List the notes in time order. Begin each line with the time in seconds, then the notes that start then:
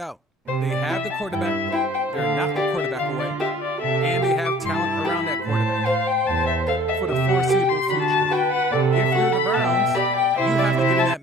0.47 C3 C5
0.70 D5
0.89 E4 E5
1.11 A5
1.31 G2 E4 G5
1.44 E5
1.72 E4 C5 G5
1.94 G5
2.13 D3 A4 F5
2.56 G4 D5
2.78 E5
2.97 D3 F4 F5
3.19 D5
3.40 G4 E5
3.62 D5
3.80 C3 A4 E5
4.03 F5
4.21 G4 G5
4.45 D6
4.63 G2 E4 C6
4.75 A5
5.05 G4 B5
5.25 B5
5.45 A2 C5 A5
5.86 C5 F5
6.07 G5
6.26 E2 A5
6.47 E5
6.67 A4 C5 F5
6.88 E5
7.08 C3 G4 E5
7.29 F#5
7.49 G4 G5
7.69 C6
7.89 D3 F#4 B5
8.00 A5
8.31 F#4 B4 G5
8.52 F#5
8.72 C3 A4 D5
8.93 E5
9.12 F#4 A4 F#5
9.33 B5
9.53 B2 E5 A5
9.64 G5
9.94 G4 D5 B5
10.16 G5
10.37 C3 E4 C5 E5
10.58 D5
10.77 E4 C5 E5
10.99 A5